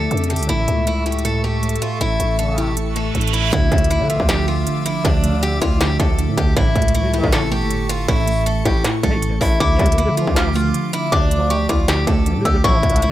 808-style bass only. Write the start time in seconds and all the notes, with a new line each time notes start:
0.11 F2
0.40 C#2
0.49 A1
0.68 C#2
2.01 A1
2.20 A1
3.15 A1
3.53 D2
3.72 D2
4.01 D3
4.20 D2
5.05 D2
5.62 D2
6.00 D2
6.29 A2
6.38 D2
6.57 A1
6.76 C#2
7.24 A1
7.62 G1
8.08 A1
8.66 A1
9.03 A1
9.41 A1
9.60 D2
9.79 D2
10.08 D3
10.27 D2
11.12 D2
11.69 D2
12.07 D2
12.36 A2
12.45 D2
12.64 A1
12.83 C#2